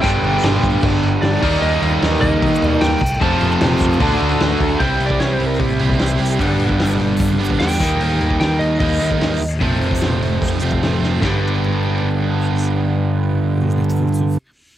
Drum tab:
CC |x-x-x-x-x-x-x-x-|x-x-x-x-x-x-x-x-|x-x-x-x-x-x-x-x-|----------------|
RD |----------------|----------------|----------------|----------------|
HH |----------------|----------------|----------------|o-o-o-o-o-o-o-o-|
SD |----o-------o---|----o-------o---|----o-------o---|----o-------o---|
BD |o-----o-o-----o-|------o-o-----o-|o-----o-o-----o-|o--o----o--o----|

CC |----------------|----------------|----------------|----------------|
RD |----------------|----------------|----------------|b---------------|
HH |o-o-o-o-o-o-o-o-|o-o-o-o-o-o-o-o-|o-o-o-o-o-o-o---|----------------|
SD |----o-------o---|----o-------o---|----o-------o-o-|o---------------|
BD |o--o----o--o--o-|---o----o--o----|o--o----o--o----|o---------------|

CC |----------------|
RD |----------------|
HH |----------------|
SD |----------------|
BD |----------------|